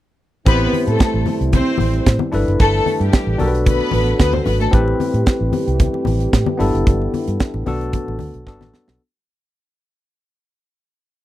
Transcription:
0.46 A1 C3 E3 G3 A3 B3 C4 E4 G4 B4 C5, kick, closed hi-hat, muted conga
0.61 muted conga
0.73 open hi-hat, high conga
0.87 A2 A3 A4, closed hi-hat
0.99 kick, snare, closed hi-hat, muted conga
1.14 A1
1.26 open hi-hat, high conga, low conga
1.41 C2, closed hi-hat
1.53 C4 C5, kick, closed hi-hat, high conga
1.78 A1, open hi-hat, high conga
1.94 closed hi-hat
2.06 A2, kick, snare, closed hi-hat
2.19 muted conga, high conga
2.32 G1 D3 B3 D4 E4 A4 B4, open hi-hat, low conga
2.48 F#1, closed hi-hat
2.60 G1 A3 A4, kick, closed hi-hat, muted conga
2.74 muted conga
2.86 open hi-hat, high conga
3.00 G2 G3 G4, closed hi-hat
3.13 kick, snare, closed hi-hat
3.27 A1
3.38 B1 F#3 A3 B3 D4 F#4 A4 A#4, open hi-hat, high conga, low conga
3.48 B4
3.55 closed hi-hat
3.66 B3 B4, kick, closed hi-hat, high conga
3.81 muted conga
3.91 A1, open hi-hat, high conga
4.07 closed hi-hat
4.19 D2 B3 B4, kick, snare, closed hi-hat, muted conga
4.33 C4 C5, high conga
4.46 G#1 B3 B4, open hi-hat, low conga
4.60 A3 A4, closed hi-hat
4.71 A1 E3 G3 A3 C4 E4 G4 B4, kick, closed hi-hat, muted conga
4.88 muted conga
5.00 open hi-hat, high conga
5.14 A2, closed hi-hat
5.26 kick, snare, closed hi-hat
5.41 A1
5.53 open hi-hat, high conga, low conga
5.67 C2, closed hi-hat
5.80 kick, closed hi-hat, high conga
5.94 muted conga
6.05 A1, open hi-hat, high conga
6.20 closed hi-hat
6.33 A2, kick, snare, closed hi-hat
6.46 high conga
6.57 G1 E3 B3 D4 E4 A4, open hi-hat, low conga
6.75 F#1, closed hi-hat
6.87 G1, kick, closed hi-hat, muted conga, low conga
7.02 muted conga
7.14 open hi-hat, high conga
7.27 G2, closed hi-hat
7.40 kick, snare, closed hi-hat
7.54 A1, muted conga
7.66 B1 D3 F#3 A3 B3 D4 F#4 A4, open hi-hat, high conga, low conga
7.81 closed hi-hat
7.93 kick, closed hi-hat, high conga
8.08 A1, muted conga
8.19 D2, open hi-hat, high conga
8.34 B1, closed hi-hat
8.47 G1 F#3 G3 B3 D4 F#4 A4, kick, snare
8.61 A1, snare, muted conga, high conga
8.74 snare, low conga
8.88 B1, snare

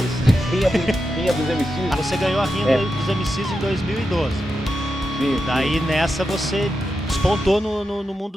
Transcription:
Already playing: B1 B2 F#3 B3
0.00 snare
0.26 B2 F#3 B3, kick, ride
0.34 D5
0.60 D1 B2 F#3 B3, kick, ride
0.65 E5
0.92 D1 F#3 B3, kick, ride
0.96 B2
1.24 F#1 B2 F#3 B3, ride
1.28 F#5, snare
1.59 ride
1.90 C#1 C#2 G#2 C#3 G#5, kick
1.95 snare
2.11 snare
2.26 C#6
2.44 snare
2.58 G#1, high tom
2.91 C#2 G#2 C#3, high tom
3.10 mid tom
3.25 E1 C#2 G#2 C#3, kick
3.44 mid tom
3.60 B1 C#2 G#2 C#3, mid tom
3.94 C#1 C#2 G#2 C#3, mid tom
4.14 floor tom
4.31 floor tom
4.50 floor tom
4.65 C#1 C#2 G#2 C#3 C#6, kick, crash
5.02 kick, crash
5.21 crash
5.38 kick, crash
5.56 crash
5.74 kick, crash
5.92 crash
6.09 kick, crash
6.29 snare
6.44 high tom
6.62 mid tom
6.81 mid tom
6.99 floor tom
7.08 C#1 C#2 G#2 C#3 C#6, kick, crash
7.12 snare

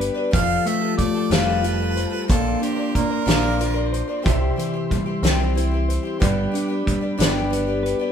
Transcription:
Already playing: G3 B3 D4 G4 B4 D5 B5
0.00 B4, closed hi-hat
0.14 G3 B3 D4 B4
0.31 F1 F3 G3 C4 F4 A4 F5 A5, kick, closed hi-hat
0.64 G3 A3 C4 F4 A4 E5, closed hi-hat
0.81 C4 F4 A4
0.98 A3 D5, kick, closed hi-hat
1.14 C4 F4 A4
1.30 F1 F3 G3 C4 F4 A4 B4, snare, closed hi-hat
1.62 G3 C4 F4 A4, closed hi-hat
1.80 C4 F4 A4
1.97 C5, closed hi-hat
2.11 C4 F4 A4
2.28 A#1 A#2 D3 F3 A#3 C4 D4 A4 D5 C6, kick, closed hi-hat
2.60 F3 C4 D4 G4, closed hi-hat
2.64 A#4
2.76 F3 C4 D4 A#4
2.95 A#3 A#4, kick, closed hi-hat
3.09 F3 C4 D4 A#4
3.26 A#1 A#2 D3 F3 C4 D4 A#4, snare, closed hi-hat
3.58 F3 C4 D4 F4 A#4, closed hi-hat
3.74 F3 C4 D4 A#4
3.92 C5, closed hi-hat
4.08 F3 C4 D4 A#4
4.22 C2 C3 G3 C4 E4 G4 C5 E5, kick, closed hi-hat
4.27 E5
4.56 E3 G3 C4 E4 G4, closed hi-hat
4.73 C4 E4 G4
4.90 G3, kick, closed hi-hat
5.06 C4 E4 G4
5.23 C2 C3 G3 C4 E4 G4, snare, closed hi-hat
5.55 G3 C4 E4 G4, closed hi-hat
5.71 C4 E4 G4
5.89 C5, closed hi-hat
6.03 C4 E4 G4
6.20 G1 G2 D3 G3 B3 D4 G4 B4 D5 B5, kick, closed hi-hat
6.52 G3 B3 D4, closed hi-hat
6.56 G4
6.68 G3 B3 D4 G4
6.86 G3, kick, closed hi-hat
7.01 G3 B3 D4 G4
7.18 G1 G2 D3 G3 B3 D4 G4, snare, closed hi-hat
7.50 G3 B3 D4 G4, closed hi-hat
7.67 G3 B3 D4 G4
7.83 B4, closed hi-hat
7.99 G3 B3 D4 G4

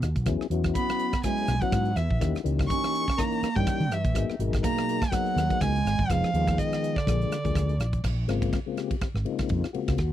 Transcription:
0.02 D#2 D#4 F#4, cross-stick, closed hi-hat
0.15 B1, kick, closed hi-hat
0.26 E2 F#3 B3 C#4 E4 G#4, kick, cross-stick, closed hi-hat
0.40 muted fretless electric bass stroke, cross-stick
0.50 E2 F#3 B3 C#4 E4 F#4, closed hi-hat
0.64 kick, cross-stick, closed hi-hat
0.75 B3 B5, kick, closed hi-hat
0.89 cross-stick, closed hi-hat
0.99 closed hi-hat
1.13 kick, cross-stick, closed hi-hat
1.24 F#3 G#3 B3 C#4 E4 G#4 G#5, kick, cross-stick, closed hi-hat
1.38 closed hi-hat
1.48 B1, cross-stick, closed hi-hat
1.61 F#3 B3 C#4 E4 F#4 F#5, kick, closed hi-hat
1.72 G#2, kick, cross-stick, closed hi-hat
1.85 closed hi-hat
1.95 E2 E3 E4 F#4 E5, cross-stick, closed hi-hat
2.10 A#1, kick
2.20 D#2 E3 A#3 C#4 D#4 G4, kick, cross-stick, closed hi-hat
2.35 cross-stick, closed hi-hat
2.44 C#2 E3 A#3 C#4 D#4 G4, closed hi-hat
2.59 kick, cross-stick, closed hi-hat
2.68 C#4 C#6, kick, closed hi-hat
2.84 cross-stick, closed hi-hat
2.95 closed hi-hat
3.08 kick, cross-stick
3.17 E3 A#3 C#4 D#4 A#4 A#5, kick, cross-stick, closed hi-hat
3.32 closed hi-hat
3.43 muted fretless electric bass stroke, cross-stick, closed hi-hat
3.56 G2 E3 G3 A#3 C#4 D#4 G4 G5, kick, closed hi-hat
3.67 kick, cross-stick, closed hi-hat
3.80 D#3, closed hi-hat
3.91 G2 E3 D#4 G4 E5, cross-stick, closed hi-hat
4.04 A#1, kick, closed hi-hat
4.14 G#1 F#3 A#3 B3 D#4 G#4, kick, cross-stick, closed hi-hat
4.30 cross-stick
4.39 G#1 B2 F#3 D#4 G#4 A#4, closed hi-hat
4.53 kick, cross-stick, closed hi-hat
4.63 A#3 A#5, kick, closed hi-hat
4.78 cross-stick, closed hi-hat
4.89 closed hi-hat
5.02 kick, cross-stick, closed hi-hat
5.11 F#3 A#3 B3 D#4 G#4 F#5, kick, cross-stick, closed hi-hat
5.26 closed hi-hat
5.36 D#2, cross-stick, closed hi-hat
5.49 F#3 A#3 B3 D#4 G#4, kick, closed hi-hat
5.61 C#2 G#3 G#5, kick, cross-stick, closed hi-hat
5.76 closed hi-hat
5.85 G#1 D#4 G#4, cross-stick, closed hi-hat
5.99 G#1, kick
6.10 F1 F3 G#3 B3 D#4 G#4 F5, kick, cross-stick, closed hi-hat
6.24 cross-stick, closed hi-hat
6.34 D#2 F3 G#3 B3 D#4 G#4, closed hi-hat
6.47 kick, cross-stick, closed hi-hat
6.58 D#3 D#5, kick, closed hi-hat
6.72 cross-stick, closed hi-hat
6.84 closed hi-hat
6.96 D3 D5, kick, cross-stick
7.06 A#1 F3 G#3 A#3 D4 G#4, kick, cross-stick, closed hi-hat
7.22 closed hi-hat
7.30 muted fretless electric bass stroke, cross-stick, closed hi-hat
7.44 D2 F3 G#3 A#3 D4 G#4, kick, closed hi-hat
7.55 D2, kick, cross-stick, closed hi-hat
7.69 closed hi-hat
7.78 A#1 D4 F4, cross-stick, closed hi-hat
7.93 kick, closed hi-hat
8.04 A#1, kick, cross-stick, crash
8.27 G#1 C#3 G#3 A#3 C4 F4, cross-stick, ride
8.42 kick, ride
8.53 kick, cross-stick, ride
8.66 C#3 G#3 A#3 C4 F4
8.77 G4, cross-stick, ride
8.91 kick, ride
9.01 C4 G4, kick, cross-stick, ride
9.14 G#1, cross-stick
9.25 C#3 G#3 A#3 C4 D#4 F4, ride
9.39 muted fretless electric bass stroke, kick, cross-stick, ride
9.49 F2, kick, ride
9.64 cross-stick
9.73 C#3 G#3 A#3 C4 F4 F#4, muted fretless electric bass stroke, ride
9.88 C#2, kick, cross-stick, ride
9.98 D#2, kick, cross-stick, ride

